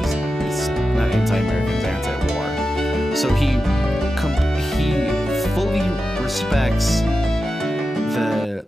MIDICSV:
0, 0, Header, 1, 6, 480
1, 0, Start_track
1, 0, Key_signature, 2, "major"
1, 0, Tempo, 359712
1, 59, Time_signature, 3, 2, 24, 8
1, 11274, End_track
2, 0, Start_track
2, 0, Title_t, "Fiddle"
2, 0, Program_c, 0, 110
2, 58, Note_on_c, 0, 69, 77
2, 1019, Note_off_c, 0, 69, 0
2, 1265, Note_on_c, 0, 74, 88
2, 1497, Note_on_c, 0, 78, 81
2, 1517, Note_off_c, 0, 74, 0
2, 1735, Note_off_c, 0, 78, 0
2, 1743, Note_on_c, 0, 76, 75
2, 1961, Note_off_c, 0, 76, 0
2, 2213, Note_on_c, 0, 76, 91
2, 2458, Note_on_c, 0, 79, 99
2, 2478, Note_off_c, 0, 76, 0
2, 2699, Note_off_c, 0, 79, 0
2, 2707, Note_on_c, 0, 78, 90
2, 2924, Note_off_c, 0, 78, 0
2, 3197, Note_on_c, 0, 78, 90
2, 3435, Note_on_c, 0, 81, 103
2, 3455, Note_off_c, 0, 78, 0
2, 3679, Note_off_c, 0, 81, 0
2, 3694, Note_on_c, 0, 78, 109
2, 3826, Note_off_c, 0, 78, 0
2, 4153, Note_on_c, 0, 82, 91
2, 4399, Note_on_c, 0, 83, 85
2, 4419, Note_off_c, 0, 82, 0
2, 4558, Note_on_c, 0, 79, 78
2, 4578, Note_off_c, 0, 83, 0
2, 4699, Note_on_c, 0, 74, 73
2, 4719, Note_off_c, 0, 79, 0
2, 4860, Note_on_c, 0, 71, 80
2, 4880, Note_off_c, 0, 74, 0
2, 5098, Note_off_c, 0, 71, 0
2, 5106, Note_on_c, 0, 73, 81
2, 5332, Note_on_c, 0, 74, 87
2, 5352, Note_off_c, 0, 73, 0
2, 5561, Note_off_c, 0, 74, 0
2, 5569, Note_on_c, 0, 76, 92
2, 5809, Note_on_c, 0, 78, 92
2, 5829, Note_off_c, 0, 76, 0
2, 6075, Note_on_c, 0, 79, 103
2, 6095, Note_off_c, 0, 78, 0
2, 6293, Note_on_c, 0, 76, 88
2, 6313, Note_off_c, 0, 79, 0
2, 6538, Note_off_c, 0, 76, 0
2, 6546, Note_on_c, 0, 73, 88
2, 6793, Note_on_c, 0, 74, 102
2, 6813, Note_off_c, 0, 73, 0
2, 7030, Note_off_c, 0, 74, 0
2, 7038, Note_on_c, 0, 73, 98
2, 7266, Note_on_c, 0, 71, 80
2, 7286, Note_off_c, 0, 73, 0
2, 7507, Note_off_c, 0, 71, 0
2, 7515, Note_on_c, 0, 73, 86
2, 7735, Note_on_c, 0, 74, 80
2, 7755, Note_off_c, 0, 73, 0
2, 7990, Note_on_c, 0, 75, 100
2, 8010, Note_off_c, 0, 74, 0
2, 8214, Note_on_c, 0, 74, 91
2, 8234, Note_off_c, 0, 75, 0
2, 8446, Note_off_c, 0, 74, 0
2, 8454, Note_on_c, 0, 71, 96
2, 8694, Note_on_c, 0, 73, 84
2, 8714, Note_off_c, 0, 71, 0
2, 8942, Note_on_c, 0, 74, 96
2, 8962, Note_off_c, 0, 73, 0
2, 9166, Note_on_c, 0, 76, 85
2, 9186, Note_off_c, 0, 74, 0
2, 9407, Note_on_c, 0, 77, 103
2, 9427, Note_off_c, 0, 76, 0
2, 9656, Note_on_c, 0, 76, 96
2, 9676, Note_off_c, 0, 77, 0
2, 9894, Note_off_c, 0, 76, 0
2, 9902, Note_on_c, 0, 78, 89
2, 10353, Note_off_c, 0, 78, 0
2, 11274, End_track
3, 0, Start_track
3, 0, Title_t, "Fiddle"
3, 0, Program_c, 1, 110
3, 70, Note_on_c, 1, 66, 109
3, 1497, Note_on_c, 1, 69, 114
3, 1517, Note_off_c, 1, 66, 0
3, 2467, Note_on_c, 1, 71, 115
3, 2487, Note_off_c, 1, 69, 0
3, 2935, Note_off_c, 1, 71, 0
3, 2943, Note_on_c, 1, 69, 116
3, 4390, Note_on_c, 1, 67, 94
3, 4410, Note_off_c, 1, 69, 0
3, 4860, Note_off_c, 1, 67, 0
3, 4868, Note_on_c, 1, 67, 103
3, 5547, Note_off_c, 1, 67, 0
3, 5837, Note_on_c, 1, 66, 101
3, 7262, Note_on_c, 1, 67, 99
3, 7282, Note_off_c, 1, 66, 0
3, 8704, Note_on_c, 1, 64, 102
3, 8724, Note_off_c, 1, 67, 0
3, 10133, Note_on_c, 1, 66, 105
3, 10153, Note_off_c, 1, 64, 0
3, 10630, Note_on_c, 1, 62, 88
3, 10650, Note_off_c, 1, 66, 0
3, 11274, Note_off_c, 1, 62, 0
3, 11274, End_track
4, 0, Start_track
4, 0, Title_t, "Five-string banjo"
4, 0, Program_c, 2, 105
4, 48, Note_on_c, 2, 55, 76
4, 146, Note_off_c, 2, 55, 0
4, 146, Note_on_c, 2, 57, 66
4, 305, Note_on_c, 2, 62, 61
4, 521, Note_off_c, 2, 62, 0
4, 533, Note_off_c, 2, 57, 0
4, 537, Note_on_c, 2, 62, 53
4, 785, Note_on_c, 2, 57, 67
4, 1001, Note_off_c, 2, 62, 0
4, 1017, Note_on_c, 2, 62, 56
4, 1254, Note_off_c, 2, 62, 0
4, 1270, Note_on_c, 2, 62, 54
4, 1495, Note_off_c, 2, 57, 0
4, 1501, Note_off_c, 2, 62, 0
4, 1501, Note_on_c, 2, 57, 65
4, 1746, Note_on_c, 2, 64, 62
4, 1978, Note_on_c, 2, 61, 58
4, 2181, Note_off_c, 2, 57, 0
4, 2228, Note_on_c, 2, 67, 46
4, 2414, Note_off_c, 2, 64, 0
4, 2464, Note_on_c, 2, 64, 67
4, 2660, Note_off_c, 2, 61, 0
4, 2715, Note_on_c, 2, 57, 51
4, 2895, Note_off_c, 2, 67, 0
4, 2943, Note_off_c, 2, 57, 0
4, 2944, Note_off_c, 2, 64, 0
4, 2949, Note_on_c, 2, 55, 67
4, 3048, Note_off_c, 2, 55, 0
4, 3048, Note_on_c, 2, 57, 71
4, 3210, Note_on_c, 2, 62, 65
4, 3426, Note_off_c, 2, 57, 0
4, 3443, Note_off_c, 2, 62, 0
4, 3443, Note_on_c, 2, 62, 58
4, 3686, Note_off_c, 2, 62, 0
4, 3686, Note_on_c, 2, 62, 46
4, 3904, Note_off_c, 2, 62, 0
4, 3910, Note_on_c, 2, 62, 66
4, 4169, Note_on_c, 2, 57, 56
4, 4389, Note_off_c, 2, 57, 0
4, 4395, Note_on_c, 2, 55, 73
4, 4634, Note_off_c, 2, 62, 0
4, 4639, Note_on_c, 2, 62, 56
4, 4870, Note_on_c, 2, 59, 55
4, 5071, Note_off_c, 2, 55, 0
4, 5119, Note_on_c, 2, 67, 52
4, 5350, Note_off_c, 2, 62, 0
4, 5356, Note_on_c, 2, 62, 63
4, 5548, Note_off_c, 2, 59, 0
4, 5603, Note_on_c, 2, 55, 54
4, 5783, Note_off_c, 2, 67, 0
4, 5830, Note_off_c, 2, 55, 0
4, 5835, Note_on_c, 2, 57, 77
4, 6068, Note_off_c, 2, 62, 0
4, 6074, Note_on_c, 2, 62, 61
4, 6289, Note_off_c, 2, 62, 0
4, 6305, Note_on_c, 2, 62, 54
4, 6511, Note_off_c, 2, 57, 0
4, 6537, Note_off_c, 2, 62, 0
4, 6553, Note_on_c, 2, 62, 59
4, 6770, Note_off_c, 2, 62, 0
4, 6786, Note_on_c, 2, 62, 66
4, 7028, Note_on_c, 2, 57, 52
4, 7255, Note_off_c, 2, 57, 0
4, 7260, Note_on_c, 2, 55, 76
4, 7267, Note_off_c, 2, 62, 0
4, 7740, Note_on_c, 2, 62, 61
4, 7943, Note_off_c, 2, 55, 0
4, 7990, Note_on_c, 2, 55, 67
4, 8223, Note_on_c, 2, 59, 66
4, 8423, Note_off_c, 2, 62, 0
4, 8471, Note_on_c, 2, 62, 54
4, 8657, Note_off_c, 2, 55, 0
4, 8699, Note_off_c, 2, 59, 0
4, 8704, Note_off_c, 2, 62, 0
4, 8705, Note_on_c, 2, 61, 67
4, 8959, Note_on_c, 2, 67, 64
4, 9181, Note_on_c, 2, 64, 54
4, 9384, Note_off_c, 2, 61, 0
4, 9416, Note_off_c, 2, 67, 0
4, 9432, Note_on_c, 2, 67, 51
4, 9642, Note_off_c, 2, 64, 0
4, 9658, Note_on_c, 2, 64, 70
4, 9910, Note_on_c, 2, 57, 55
4, 10096, Note_off_c, 2, 67, 0
4, 10138, Note_off_c, 2, 57, 0
4, 10140, Note_off_c, 2, 64, 0
4, 10144, Note_on_c, 2, 57, 71
4, 10392, Note_on_c, 2, 62, 69
4, 10603, Note_off_c, 2, 62, 0
4, 10619, Note_on_c, 2, 62, 53
4, 10821, Note_off_c, 2, 57, 0
4, 10867, Note_on_c, 2, 57, 64
4, 11084, Note_off_c, 2, 62, 0
4, 11100, Note_on_c, 2, 62, 65
4, 11274, Note_off_c, 2, 57, 0
4, 11274, Note_off_c, 2, 62, 0
4, 11274, End_track
5, 0, Start_track
5, 0, Title_t, "Steel-string acoustic guitar"
5, 0, Program_c, 3, 25
5, 46, Note_on_c, 3, 50, 99
5, 539, Note_on_c, 3, 61, 82
5, 967, Note_off_c, 3, 50, 0
5, 997, Note_off_c, 3, 61, 0
5, 1016, Note_on_c, 3, 47, 78
5, 1476, Note_off_c, 3, 47, 0
5, 1499, Note_on_c, 3, 45, 92
5, 1983, Note_on_c, 3, 47, 79
5, 2415, Note_off_c, 3, 45, 0
5, 2440, Note_off_c, 3, 47, 0
5, 2462, Note_on_c, 3, 49, 83
5, 2920, Note_off_c, 3, 49, 0
5, 2951, Note_on_c, 3, 50, 88
5, 3410, Note_off_c, 3, 50, 0
5, 3426, Note_on_c, 3, 50, 63
5, 3444, Note_on_c, 3, 57, 52
5, 3445, Note_on_c, 3, 62, 70
5, 3456, Note_on_c, 3, 66, 66
5, 3654, Note_off_c, 3, 66, 0
5, 3665, Note_off_c, 3, 50, 0
5, 3670, Note_on_c, 3, 66, 61
5, 3674, Note_off_c, 3, 57, 0
5, 3674, Note_off_c, 3, 62, 0
5, 3696, Note_on_c, 3, 62, 47
5, 3894, Note_off_c, 3, 66, 0
5, 3907, Note_off_c, 3, 62, 0
5, 3916, Note_on_c, 3, 50, 63
5, 3921, Note_on_c, 3, 57, 58
5, 3931, Note_on_c, 3, 62, 54
5, 3936, Note_on_c, 3, 66, 69
5, 4135, Note_off_c, 3, 66, 0
5, 4150, Note_off_c, 3, 50, 0
5, 4151, Note_on_c, 3, 66, 58
5, 4153, Note_off_c, 3, 57, 0
5, 4157, Note_off_c, 3, 62, 0
5, 4175, Note_on_c, 3, 62, 45
5, 4375, Note_off_c, 3, 66, 0
5, 4386, Note_off_c, 3, 62, 0
5, 4394, Note_on_c, 3, 43, 92
5, 4859, Note_on_c, 3, 50, 61
5, 4873, Note_on_c, 3, 55, 71
5, 4881, Note_on_c, 3, 59, 57
5, 4886, Note_on_c, 3, 67, 63
5, 5305, Note_off_c, 3, 43, 0
5, 5320, Note_off_c, 3, 50, 0
5, 5327, Note_off_c, 3, 55, 0
5, 5331, Note_off_c, 3, 59, 0
5, 5334, Note_off_c, 3, 67, 0
5, 5349, Note_on_c, 3, 55, 66
5, 5362, Note_on_c, 3, 59, 68
5, 5366, Note_on_c, 3, 67, 64
5, 5805, Note_off_c, 3, 55, 0
5, 5812, Note_off_c, 3, 59, 0
5, 5814, Note_off_c, 3, 67, 0
5, 5825, Note_on_c, 3, 50, 88
5, 6274, Note_off_c, 3, 50, 0
5, 6290, Note_on_c, 3, 50, 60
5, 6301, Note_on_c, 3, 57, 53
5, 6309, Note_on_c, 3, 62, 57
5, 6319, Note_on_c, 3, 66, 59
5, 6531, Note_off_c, 3, 66, 0
5, 6538, Note_off_c, 3, 50, 0
5, 6544, Note_off_c, 3, 57, 0
5, 6548, Note_off_c, 3, 62, 0
5, 6548, Note_on_c, 3, 66, 59
5, 6576, Note_on_c, 3, 62, 46
5, 6773, Note_on_c, 3, 50, 48
5, 6774, Note_off_c, 3, 62, 0
5, 6774, Note_off_c, 3, 66, 0
5, 6782, Note_on_c, 3, 57, 59
5, 6790, Note_on_c, 3, 62, 57
5, 6802, Note_on_c, 3, 66, 67
5, 7007, Note_off_c, 3, 66, 0
5, 7020, Note_off_c, 3, 50, 0
5, 7023, Note_on_c, 3, 66, 62
5, 7025, Note_off_c, 3, 57, 0
5, 7029, Note_off_c, 3, 62, 0
5, 7049, Note_on_c, 3, 62, 49
5, 7252, Note_off_c, 3, 66, 0
5, 7265, Note_off_c, 3, 62, 0
5, 7267, Note_on_c, 3, 43, 94
5, 7738, Note_off_c, 3, 43, 0
5, 7744, Note_on_c, 3, 42, 83
5, 8202, Note_off_c, 3, 42, 0
5, 8230, Note_on_c, 3, 43, 82
5, 8685, Note_off_c, 3, 43, 0
5, 8700, Note_on_c, 3, 45, 93
5, 9170, Note_on_c, 3, 52, 66
5, 9182, Note_on_c, 3, 57, 55
5, 9193, Note_on_c, 3, 61, 59
5, 9200, Note_on_c, 3, 64, 63
5, 9401, Note_off_c, 3, 64, 0
5, 9417, Note_off_c, 3, 52, 0
5, 9417, Note_on_c, 3, 64, 53
5, 9423, Note_off_c, 3, 57, 0
5, 9428, Note_off_c, 3, 61, 0
5, 9446, Note_on_c, 3, 61, 47
5, 9616, Note_off_c, 3, 45, 0
5, 9647, Note_off_c, 3, 64, 0
5, 9655, Note_off_c, 3, 61, 0
5, 9655, Note_on_c, 3, 52, 51
5, 9670, Note_on_c, 3, 57, 59
5, 9671, Note_on_c, 3, 61, 67
5, 9686, Note_on_c, 3, 64, 67
5, 10116, Note_off_c, 3, 52, 0
5, 10123, Note_off_c, 3, 57, 0
5, 10124, Note_off_c, 3, 61, 0
5, 10131, Note_off_c, 3, 64, 0
5, 10146, Note_on_c, 3, 50, 92
5, 10589, Note_off_c, 3, 50, 0
5, 10605, Note_on_c, 3, 50, 60
5, 10618, Note_on_c, 3, 57, 58
5, 10626, Note_on_c, 3, 62, 61
5, 10628, Note_on_c, 3, 66, 71
5, 11069, Note_off_c, 3, 50, 0
5, 11075, Note_off_c, 3, 57, 0
5, 11079, Note_off_c, 3, 62, 0
5, 11080, Note_off_c, 3, 66, 0
5, 11086, Note_on_c, 3, 50, 53
5, 11093, Note_on_c, 3, 57, 51
5, 11105, Note_on_c, 3, 62, 62
5, 11110, Note_on_c, 3, 66, 58
5, 11274, Note_off_c, 3, 50, 0
5, 11274, Note_off_c, 3, 57, 0
5, 11274, Note_off_c, 3, 62, 0
5, 11274, Note_off_c, 3, 66, 0
5, 11274, End_track
6, 0, Start_track
6, 0, Title_t, "Upright bass"
6, 0, Program_c, 4, 32
6, 46, Note_on_c, 4, 38, 85
6, 419, Note_off_c, 4, 38, 0
6, 533, Note_on_c, 4, 37, 80
6, 944, Note_off_c, 4, 37, 0
6, 1012, Note_on_c, 4, 35, 75
6, 1424, Note_off_c, 4, 35, 0
6, 1504, Note_on_c, 4, 33, 93
6, 1871, Note_off_c, 4, 33, 0
6, 1982, Note_on_c, 4, 35, 72
6, 2391, Note_off_c, 4, 35, 0
6, 2467, Note_on_c, 4, 37, 71
6, 2874, Note_off_c, 4, 37, 0
6, 2957, Note_on_c, 4, 38, 91
6, 4058, Note_off_c, 4, 38, 0
6, 4398, Note_on_c, 4, 31, 94
6, 4762, Note_off_c, 4, 31, 0
6, 4873, Note_on_c, 4, 35, 76
6, 5278, Note_off_c, 4, 35, 0
6, 5352, Note_on_c, 4, 37, 80
6, 5759, Note_off_c, 4, 37, 0
6, 5832, Note_on_c, 4, 38, 93
6, 6199, Note_off_c, 4, 38, 0
6, 6314, Note_on_c, 4, 35, 79
6, 6720, Note_off_c, 4, 35, 0
6, 6780, Note_on_c, 4, 33, 74
6, 7192, Note_off_c, 4, 33, 0
6, 7265, Note_on_c, 4, 31, 89
6, 8369, Note_off_c, 4, 31, 0
6, 8694, Note_on_c, 4, 33, 98
6, 9801, Note_off_c, 4, 33, 0
6, 11274, End_track
0, 0, End_of_file